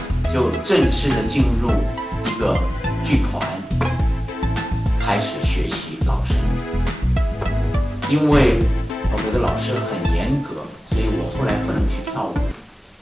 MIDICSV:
0, 0, Header, 1, 6, 480
1, 0, Start_track
1, 0, Key_signature, 0, "minor"
1, 0, Tempo, 576923
1, 1402, Time_signature, 4, 2, 24, 8
1, 10412, End_track
2, 0, Start_track
2, 0, Title_t, "Synth pluck"
2, 0, Program_c, 0, 84
2, 207, Note_on_c, 0, 76, 87
2, 436, Note_off_c, 0, 76, 0
2, 446, Note_on_c, 0, 76, 93
2, 668, Note_off_c, 0, 76, 0
2, 685, Note_on_c, 0, 80, 98
2, 915, Note_off_c, 0, 80, 0
2, 925, Note_on_c, 0, 80, 100
2, 1258, Note_off_c, 0, 80, 0
2, 1404, Note_on_c, 0, 76, 100
2, 1626, Note_off_c, 0, 76, 0
2, 1644, Note_on_c, 0, 83, 99
2, 1751, Note_off_c, 0, 83, 0
2, 1884, Note_on_c, 0, 84, 108
2, 2107, Note_off_c, 0, 84, 0
2, 2124, Note_on_c, 0, 84, 104
2, 2364, Note_on_c, 0, 81, 102
2, 2370, Note_off_c, 0, 84, 0
2, 2844, Note_on_c, 0, 76, 95
2, 2858, Note_off_c, 0, 81, 0
2, 3204, Note_on_c, 0, 80, 104
2, 3214, Note_off_c, 0, 76, 0
2, 3650, Note_off_c, 0, 80, 0
2, 3684, Note_on_c, 0, 81, 93
2, 3737, Note_off_c, 0, 81, 0
2, 3803, Note_on_c, 0, 81, 97
2, 4164, Note_on_c, 0, 77, 81
2, 4174, Note_off_c, 0, 81, 0
2, 4283, Note_on_c, 0, 76, 78
2, 4287, Note_off_c, 0, 77, 0
2, 4970, Note_off_c, 0, 76, 0
2, 5962, Note_on_c, 0, 76, 106
2, 6070, Note_off_c, 0, 76, 0
2, 6202, Note_on_c, 0, 76, 106
2, 6310, Note_off_c, 0, 76, 0
2, 6442, Note_on_c, 0, 74, 94
2, 6550, Note_off_c, 0, 74, 0
2, 6682, Note_on_c, 0, 71, 81
2, 7017, Note_off_c, 0, 71, 0
2, 7884, Note_on_c, 0, 76, 82
2, 7992, Note_off_c, 0, 76, 0
2, 8122, Note_on_c, 0, 76, 89
2, 8362, Note_on_c, 0, 81, 107
2, 8370, Note_off_c, 0, 76, 0
2, 8809, Note_off_c, 0, 81, 0
2, 9564, Note_on_c, 0, 60, 88
2, 10043, Note_on_c, 0, 64, 104
2, 10057, Note_off_c, 0, 60, 0
2, 10151, Note_off_c, 0, 64, 0
2, 10282, Note_on_c, 0, 62, 90
2, 10412, Note_off_c, 0, 62, 0
2, 10412, End_track
3, 0, Start_track
3, 0, Title_t, "Synth arpeggio sound"
3, 0, Program_c, 1, 84
3, 9083, Note_on_c, 1, 64, 91
3, 9157, Note_off_c, 1, 64, 0
3, 9203, Note_on_c, 1, 69, 72
3, 9277, Note_off_c, 1, 69, 0
3, 9323, Note_on_c, 1, 72, 82
3, 9397, Note_off_c, 1, 72, 0
3, 9563, Note_on_c, 1, 88, 92
3, 9637, Note_off_c, 1, 88, 0
3, 9684, Note_on_c, 1, 64, 73
3, 9758, Note_off_c, 1, 64, 0
3, 9923, Note_on_c, 1, 72, 77
3, 9997, Note_off_c, 1, 72, 0
3, 10044, Note_on_c, 1, 76, 98
3, 10118, Note_off_c, 1, 76, 0
3, 10284, Note_on_c, 1, 64, 78
3, 10358, Note_off_c, 1, 64, 0
3, 10412, End_track
4, 0, Start_track
4, 0, Title_t, "Analog polysynth"
4, 0, Program_c, 2, 90
4, 200, Note_on_c, 2, 59, 79
4, 202, Note_on_c, 2, 64, 70
4, 204, Note_on_c, 2, 68, 87
4, 834, Note_off_c, 2, 59, 0
4, 835, Note_off_c, 2, 64, 0
4, 836, Note_off_c, 2, 68, 0
4, 1400, Note_on_c, 2, 60, 75
4, 1403, Note_on_c, 2, 64, 69
4, 1405, Note_on_c, 2, 69, 83
4, 1876, Note_off_c, 2, 60, 0
4, 1877, Note_off_c, 2, 64, 0
4, 1878, Note_off_c, 2, 69, 0
4, 2121, Note_on_c, 2, 60, 77
4, 2123, Note_on_c, 2, 64, 67
4, 2125, Note_on_c, 2, 71, 84
4, 2755, Note_off_c, 2, 60, 0
4, 2755, Note_off_c, 2, 64, 0
4, 2756, Note_off_c, 2, 71, 0
4, 3202, Note_on_c, 2, 60, 78
4, 3204, Note_on_c, 2, 64, 73
4, 3206, Note_on_c, 2, 72, 90
4, 3281, Note_off_c, 2, 60, 0
4, 3282, Note_off_c, 2, 64, 0
4, 3283, Note_off_c, 2, 72, 0
4, 3321, Note_on_c, 2, 60, 77
4, 3323, Note_on_c, 2, 64, 70
4, 3325, Note_on_c, 2, 69, 85
4, 3480, Note_off_c, 2, 60, 0
4, 3481, Note_off_c, 2, 64, 0
4, 3482, Note_off_c, 2, 69, 0
4, 3561, Note_on_c, 2, 60, 74
4, 3563, Note_on_c, 2, 64, 69
4, 3566, Note_on_c, 2, 69, 82
4, 3878, Note_off_c, 2, 60, 0
4, 3879, Note_off_c, 2, 64, 0
4, 3880, Note_off_c, 2, 69, 0
4, 4041, Note_on_c, 2, 60, 78
4, 4043, Note_on_c, 2, 64, 68
4, 4045, Note_on_c, 2, 69, 84
4, 4675, Note_off_c, 2, 60, 0
4, 4676, Note_off_c, 2, 64, 0
4, 4677, Note_off_c, 2, 69, 0
4, 5240, Note_on_c, 2, 59, 91
4, 5241, Note_on_c, 2, 64, 86
4, 5244, Note_on_c, 2, 68, 100
4, 5716, Note_off_c, 2, 59, 0
4, 5717, Note_off_c, 2, 64, 0
4, 5718, Note_off_c, 2, 68, 0
4, 5960, Note_on_c, 2, 59, 76
4, 5963, Note_on_c, 2, 64, 71
4, 5965, Note_on_c, 2, 68, 83
4, 6594, Note_off_c, 2, 59, 0
4, 6596, Note_off_c, 2, 64, 0
4, 6597, Note_off_c, 2, 68, 0
4, 7041, Note_on_c, 2, 59, 77
4, 7043, Note_on_c, 2, 64, 75
4, 7045, Note_on_c, 2, 68, 85
4, 7121, Note_off_c, 2, 59, 0
4, 7122, Note_off_c, 2, 64, 0
4, 7123, Note_off_c, 2, 68, 0
4, 7161, Note_on_c, 2, 60, 92
4, 7163, Note_on_c, 2, 64, 83
4, 7165, Note_on_c, 2, 69, 100
4, 7320, Note_off_c, 2, 60, 0
4, 7321, Note_off_c, 2, 64, 0
4, 7322, Note_off_c, 2, 69, 0
4, 7401, Note_on_c, 2, 60, 93
4, 7403, Note_on_c, 2, 64, 80
4, 7405, Note_on_c, 2, 69, 102
4, 7718, Note_off_c, 2, 60, 0
4, 7719, Note_off_c, 2, 64, 0
4, 7720, Note_off_c, 2, 69, 0
4, 7881, Note_on_c, 2, 60, 78
4, 7883, Note_on_c, 2, 64, 68
4, 7885, Note_on_c, 2, 69, 83
4, 8515, Note_off_c, 2, 60, 0
4, 8516, Note_off_c, 2, 64, 0
4, 8517, Note_off_c, 2, 69, 0
4, 9081, Note_on_c, 2, 60, 91
4, 9083, Note_on_c, 2, 64, 78
4, 9085, Note_on_c, 2, 69, 93
4, 9319, Note_off_c, 2, 60, 0
4, 9320, Note_off_c, 2, 64, 0
4, 9321, Note_off_c, 2, 69, 0
4, 9441, Note_on_c, 2, 60, 74
4, 9442, Note_on_c, 2, 64, 70
4, 9445, Note_on_c, 2, 69, 79
4, 9995, Note_off_c, 2, 60, 0
4, 9996, Note_off_c, 2, 64, 0
4, 9997, Note_off_c, 2, 69, 0
4, 10280, Note_on_c, 2, 60, 74
4, 10282, Note_on_c, 2, 64, 69
4, 10284, Note_on_c, 2, 72, 85
4, 10412, Note_off_c, 2, 60, 0
4, 10412, Note_off_c, 2, 64, 0
4, 10412, Note_off_c, 2, 72, 0
4, 10412, End_track
5, 0, Start_track
5, 0, Title_t, "Upright bass"
5, 0, Program_c, 3, 32
5, 82, Note_on_c, 3, 28, 103
5, 174, Note_off_c, 3, 28, 0
5, 201, Note_on_c, 3, 40, 98
5, 477, Note_off_c, 3, 40, 0
5, 682, Note_on_c, 3, 28, 93
5, 957, Note_off_c, 3, 28, 0
5, 1041, Note_on_c, 3, 31, 83
5, 1133, Note_off_c, 3, 31, 0
5, 1163, Note_on_c, 3, 28, 94
5, 1346, Note_off_c, 3, 28, 0
5, 1763, Note_on_c, 3, 33, 90
5, 1854, Note_off_c, 3, 33, 0
5, 2003, Note_on_c, 3, 36, 80
5, 2094, Note_off_c, 3, 36, 0
5, 2243, Note_on_c, 3, 33, 80
5, 2335, Note_off_c, 3, 33, 0
5, 2363, Note_on_c, 3, 33, 101
5, 2546, Note_off_c, 3, 33, 0
5, 2602, Note_on_c, 3, 31, 95
5, 2786, Note_off_c, 3, 31, 0
5, 3084, Note_on_c, 3, 28, 99
5, 3267, Note_off_c, 3, 28, 0
5, 3324, Note_on_c, 3, 33, 105
5, 3507, Note_off_c, 3, 33, 0
5, 3682, Note_on_c, 3, 33, 102
5, 3774, Note_off_c, 3, 33, 0
5, 3922, Note_on_c, 3, 33, 102
5, 4014, Note_off_c, 3, 33, 0
5, 4042, Note_on_c, 3, 45, 104
5, 4317, Note_off_c, 3, 45, 0
5, 4521, Note_on_c, 3, 33, 92
5, 4705, Note_off_c, 3, 33, 0
5, 5002, Note_on_c, 3, 35, 96
5, 5186, Note_off_c, 3, 35, 0
5, 5243, Note_on_c, 3, 28, 113
5, 5426, Note_off_c, 3, 28, 0
5, 5602, Note_on_c, 3, 28, 94
5, 5694, Note_off_c, 3, 28, 0
5, 5841, Note_on_c, 3, 35, 97
5, 5933, Note_off_c, 3, 35, 0
5, 6082, Note_on_c, 3, 32, 91
5, 6174, Note_off_c, 3, 32, 0
5, 6201, Note_on_c, 3, 32, 92
5, 6385, Note_off_c, 3, 32, 0
5, 6441, Note_on_c, 3, 31, 98
5, 6625, Note_off_c, 3, 31, 0
5, 6921, Note_on_c, 3, 28, 99
5, 7105, Note_off_c, 3, 28, 0
5, 7163, Note_on_c, 3, 33, 103
5, 7346, Note_off_c, 3, 33, 0
5, 7522, Note_on_c, 3, 33, 101
5, 7614, Note_off_c, 3, 33, 0
5, 7762, Note_on_c, 3, 33, 96
5, 7854, Note_off_c, 3, 33, 0
5, 7883, Note_on_c, 3, 45, 100
5, 8158, Note_off_c, 3, 45, 0
5, 8361, Note_on_c, 3, 33, 97
5, 8545, Note_off_c, 3, 33, 0
5, 9082, Note_on_c, 3, 33, 101
5, 9358, Note_off_c, 3, 33, 0
5, 9442, Note_on_c, 3, 36, 81
5, 9534, Note_off_c, 3, 36, 0
5, 9562, Note_on_c, 3, 33, 81
5, 9746, Note_off_c, 3, 33, 0
5, 10281, Note_on_c, 3, 33, 88
5, 10412, Note_off_c, 3, 33, 0
5, 10412, End_track
6, 0, Start_track
6, 0, Title_t, "Drums"
6, 204, Note_on_c, 9, 42, 78
6, 287, Note_off_c, 9, 42, 0
6, 444, Note_on_c, 9, 42, 89
6, 527, Note_off_c, 9, 42, 0
6, 680, Note_on_c, 9, 42, 72
6, 682, Note_on_c, 9, 36, 96
6, 763, Note_off_c, 9, 42, 0
6, 765, Note_off_c, 9, 36, 0
6, 922, Note_on_c, 9, 42, 94
6, 923, Note_on_c, 9, 39, 100
6, 928, Note_on_c, 9, 38, 83
6, 1005, Note_off_c, 9, 42, 0
6, 1006, Note_off_c, 9, 39, 0
6, 1011, Note_off_c, 9, 38, 0
6, 1163, Note_on_c, 9, 36, 99
6, 1163, Note_on_c, 9, 46, 65
6, 1246, Note_off_c, 9, 36, 0
6, 1246, Note_off_c, 9, 46, 0
6, 1402, Note_on_c, 9, 42, 83
6, 1403, Note_on_c, 9, 36, 119
6, 1486, Note_off_c, 9, 36, 0
6, 1486, Note_off_c, 9, 42, 0
6, 1643, Note_on_c, 9, 42, 68
6, 1727, Note_off_c, 9, 42, 0
6, 1883, Note_on_c, 9, 39, 83
6, 1883, Note_on_c, 9, 42, 104
6, 1888, Note_on_c, 9, 38, 88
6, 1966, Note_off_c, 9, 39, 0
6, 1966, Note_off_c, 9, 42, 0
6, 1971, Note_off_c, 9, 38, 0
6, 2122, Note_on_c, 9, 36, 91
6, 2124, Note_on_c, 9, 42, 81
6, 2205, Note_off_c, 9, 36, 0
6, 2208, Note_off_c, 9, 42, 0
6, 2364, Note_on_c, 9, 42, 87
6, 2447, Note_off_c, 9, 42, 0
6, 2600, Note_on_c, 9, 42, 69
6, 2602, Note_on_c, 9, 36, 98
6, 2683, Note_off_c, 9, 42, 0
6, 2685, Note_off_c, 9, 36, 0
6, 2843, Note_on_c, 9, 42, 95
6, 2844, Note_on_c, 9, 39, 110
6, 2849, Note_on_c, 9, 38, 86
6, 2926, Note_off_c, 9, 42, 0
6, 2927, Note_off_c, 9, 39, 0
6, 2932, Note_off_c, 9, 38, 0
6, 3084, Note_on_c, 9, 46, 63
6, 3167, Note_off_c, 9, 46, 0
6, 3323, Note_on_c, 9, 42, 83
6, 3324, Note_on_c, 9, 36, 117
6, 3406, Note_off_c, 9, 42, 0
6, 3407, Note_off_c, 9, 36, 0
6, 3564, Note_on_c, 9, 42, 67
6, 3648, Note_off_c, 9, 42, 0
6, 3802, Note_on_c, 9, 42, 97
6, 3803, Note_on_c, 9, 39, 86
6, 3808, Note_on_c, 9, 38, 87
6, 3886, Note_off_c, 9, 39, 0
6, 3886, Note_off_c, 9, 42, 0
6, 3891, Note_off_c, 9, 38, 0
6, 4042, Note_on_c, 9, 36, 96
6, 4044, Note_on_c, 9, 42, 79
6, 4125, Note_off_c, 9, 36, 0
6, 4127, Note_off_c, 9, 42, 0
6, 4284, Note_on_c, 9, 42, 91
6, 4367, Note_off_c, 9, 42, 0
6, 4520, Note_on_c, 9, 42, 70
6, 4522, Note_on_c, 9, 36, 99
6, 4603, Note_off_c, 9, 42, 0
6, 4605, Note_off_c, 9, 36, 0
6, 4762, Note_on_c, 9, 42, 99
6, 4763, Note_on_c, 9, 39, 103
6, 4764, Note_off_c, 9, 39, 0
6, 4764, Note_on_c, 9, 39, 91
6, 4768, Note_on_c, 9, 38, 84
6, 4845, Note_off_c, 9, 42, 0
6, 4847, Note_off_c, 9, 39, 0
6, 4851, Note_off_c, 9, 38, 0
6, 5002, Note_on_c, 9, 36, 98
6, 5002, Note_on_c, 9, 46, 62
6, 5086, Note_off_c, 9, 36, 0
6, 5086, Note_off_c, 9, 46, 0
6, 5242, Note_on_c, 9, 42, 84
6, 5243, Note_on_c, 9, 36, 114
6, 5325, Note_off_c, 9, 42, 0
6, 5326, Note_off_c, 9, 36, 0
6, 5483, Note_on_c, 9, 42, 66
6, 5566, Note_off_c, 9, 42, 0
6, 5721, Note_on_c, 9, 39, 85
6, 5721, Note_on_c, 9, 42, 99
6, 5726, Note_on_c, 9, 38, 91
6, 5804, Note_off_c, 9, 42, 0
6, 5805, Note_off_c, 9, 39, 0
6, 5810, Note_off_c, 9, 38, 0
6, 5961, Note_on_c, 9, 36, 98
6, 5962, Note_on_c, 9, 42, 82
6, 6044, Note_off_c, 9, 36, 0
6, 6046, Note_off_c, 9, 42, 0
6, 6203, Note_on_c, 9, 42, 88
6, 6286, Note_off_c, 9, 42, 0
6, 6438, Note_on_c, 9, 42, 69
6, 6441, Note_on_c, 9, 36, 97
6, 6522, Note_off_c, 9, 42, 0
6, 6524, Note_off_c, 9, 36, 0
6, 6682, Note_on_c, 9, 42, 99
6, 6683, Note_on_c, 9, 39, 104
6, 6688, Note_on_c, 9, 38, 87
6, 6765, Note_off_c, 9, 42, 0
6, 6766, Note_off_c, 9, 39, 0
6, 6771, Note_off_c, 9, 38, 0
6, 6922, Note_on_c, 9, 46, 65
6, 7006, Note_off_c, 9, 46, 0
6, 7162, Note_on_c, 9, 42, 86
6, 7163, Note_on_c, 9, 36, 117
6, 7245, Note_off_c, 9, 42, 0
6, 7246, Note_off_c, 9, 36, 0
6, 7403, Note_on_c, 9, 42, 72
6, 7486, Note_off_c, 9, 42, 0
6, 7642, Note_on_c, 9, 42, 96
6, 7643, Note_on_c, 9, 39, 89
6, 7647, Note_on_c, 9, 38, 91
6, 7725, Note_off_c, 9, 42, 0
6, 7726, Note_off_c, 9, 39, 0
6, 7731, Note_off_c, 9, 38, 0
6, 7884, Note_on_c, 9, 42, 76
6, 7967, Note_off_c, 9, 42, 0
6, 8123, Note_on_c, 9, 42, 92
6, 8206, Note_off_c, 9, 42, 0
6, 8359, Note_on_c, 9, 42, 74
6, 8361, Note_on_c, 9, 36, 102
6, 8442, Note_off_c, 9, 42, 0
6, 8445, Note_off_c, 9, 36, 0
6, 9082, Note_on_c, 9, 36, 113
6, 9082, Note_on_c, 9, 49, 89
6, 9165, Note_off_c, 9, 49, 0
6, 9166, Note_off_c, 9, 36, 0
6, 9561, Note_on_c, 9, 26, 105
6, 9562, Note_on_c, 9, 39, 83
6, 9644, Note_off_c, 9, 26, 0
6, 9645, Note_off_c, 9, 39, 0
6, 9801, Note_on_c, 9, 36, 94
6, 9884, Note_off_c, 9, 36, 0
6, 10281, Note_on_c, 9, 36, 91
6, 10365, Note_off_c, 9, 36, 0
6, 10412, End_track
0, 0, End_of_file